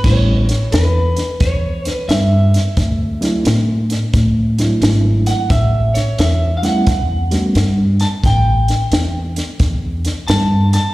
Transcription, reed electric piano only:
X:1
M:4/4
L:1/8
Q:"Swing" 1/4=88
K:Amix
V:1 name="Reed electric piano"
[G,A,B,CE] z6 z | z [F,A,=CDE] z3 [F,A,CDE]3 | z3 [G,A,B,CE] z [G,A,B,CF] z2 | z8 |]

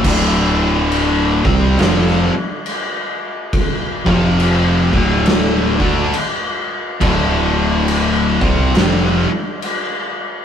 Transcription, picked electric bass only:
X:1
M:4/4
L:1/8
Q:"Swing" 1/4=69
K:Dm
V:1 name="Picked electric bass" clef=bass
D,,,3 C,, F,,, z3 | z F,,,2 D,,,2 D,, z2 | D,,,3 C,, F,,, z3 |]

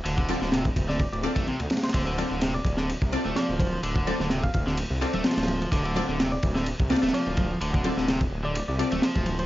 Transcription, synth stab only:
X:1
M:4/4
L:1/8
Q:"Swing 16ths" 1/4=127
K:Dm
V:1 name="Synth stab"
z [CFAd] z3 [CFAd] z2 | z [CFAd] z3 [CFAd] z2 | z [CFAd] z3 [CFAd] z2 | z [CFAd] z3 [CFAd] z2 |
z [CFAd] z3 [CFAd] z2 |]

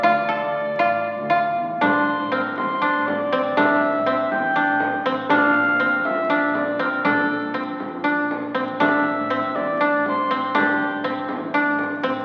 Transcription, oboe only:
X:1
M:7/8
L:1/8
Q:1/4=120
K:Aphr
V:1 name="Oboe"
d6 z | c2 B c2 d2 | e3 g3 z | f3 e e d B |
A2 z4 z | e3 d2 c2 | G2 z4 z |]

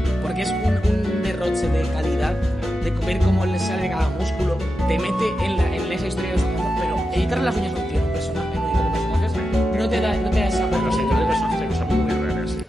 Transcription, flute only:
X:1
M:4/4
L:1/8
Q:1/4=152
K:A
V:1 name="Flute"
d f2 d c c d2 | c c2 c3 z2 | e g2 f e e z2 | a c'2 a g g z2 |
f a2 f e2 f2 | e2 =g a4 z | [K:D] z2 f2 f2 b2 | a2 g f4 z |]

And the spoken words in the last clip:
Porque es un, un derroche de calidad, de ver cómo le sale cada músculo, te mete en, la, en esa historia que están dando. Pero editar las uñas a un tío en un, personaje, en un editor de personajes Hombre, no, te da, no te da esa En los editores de personajes hay cosas muy raras, ¿eh?